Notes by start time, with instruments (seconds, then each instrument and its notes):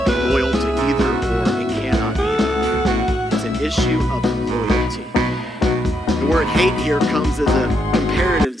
Already playing: string section E5 E6
0.06 upright bass C#2, baritone saxophone E2, reed electric piano B3 C#4 F#4, alto saxophone B4, kick, snare, closed hi-hat
0.30 kick, closed hi-hat
0.53 reed electric piano B3 C#4 E4, alto saxophone G#4, snare, closed hi-hat
0.76 upright bass B1, baritone saxophone G#2, closed hi-hat
0.99 baritone saxophone G#2, reed electric piano B3 C#4 E4, alto saxophone F#4, kick, snare, closed hi-hat
1.22 upright bass B1, kick, closed hi-hat
1.45 upright bass G1, reed electric piano B3 C#4 E4, snare, closed hi-hat
1.69 upright bass G#1, alto saxophone E4, closed hi-hat
1.92 upright bass A1, baritone saxophone A2, reed electric piano A3 C#4 E4, string section F#5 F#6, kick, snare, closed hi-hat
2.15 upright bass D#2, alto saxophone A4, kick, closed hi-hat
2.38 upright bass C#2, reed electric piano A3 C#4 E4, snare, closed hi-hat
2.62 baritone saxophone B2, closed hi-hat
2.74 upright bass C#2
2.84 upright bass A1, baritone saxophone B2, reed electric piano A3 C#4 E4, alto saxophone F#4, kick, snare, closed hi-hat
3.08 upright bass A1, kick, closed hi-hat
3.31 reed electric piano A3 C#4 E4, alto saxophone E4, string section E5 E6, snare, closed hi-hat
3.54 upright bass C#2, closed hi-hat
3.77 upright bass B1, baritone saxophone B2, reed electric piano B3 D#4 F#4, string section B4 B5, kick, snare, closed hi-hat
4.00 kick, closed hi-hat
4.23 reed electric piano B3 D#4 F#4, snare, closed hi-hat
4.47 upright bass A1, baritone saxophone G#2, closed hi-hat
4.70 upright bass B1, baritone saxophone B2, reed electric piano B3 D#4 F#4, string section B4 B5, kick, snare, crash
5.15 upright bass B1, baritone saxophone B2, reed electric piano B3 D#4 F#4, string section B4 B5, kick, snare, crash
5.61 upright bass B1, baritone saxophone B2, reed electric piano F#3 B3 D#4 F#4, string section F#4 D#5 B5, kick, snare, closed hi-hat
5.85 upright bass E2, kick, closed hi-hat
6.07 upright bass D#2, reed electric piano F#3 B3 D#4 F#4, snare, closed hi-hat
6.32 baritone saxophone G#2, kick, closed hi-hat
6.43 upright bass D#2
6.54 upright bass B1, baritone saxophone G#2, reed electric piano F#3 B3 D#4 F#4, kick, snare, closed hi-hat
6.77 upright bass B1, closed hi-hat
7.00 upright bass D#2, reed electric piano F#3 B3 D#4 F#4, snare, closed hi-hat
7.24 upright bass G1, kick, snare, closed hi-hat
7.46 upright bass G#1, baritone saxophone G#2, reed electric piano G#3 C4 D#4 F#4, string section G#4 F#5 C6, kick, snare, closed hi-hat
7.70 kick, closed hi-hat
7.93 reed electric piano G#3 C4 D#4 F#4, snare, closed hi-hat
8.16 upright bass F#1, baritone saxophone C3, kick, closed hi-hat
8.39 baritone saxophone C3, reed electric piano G#3 C4 D#4 F#4, kick, snare, closed hi-hat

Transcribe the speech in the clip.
be loyal to either or. It cannot be both. It's an issue of loyalty. The word hate here comes as a comparative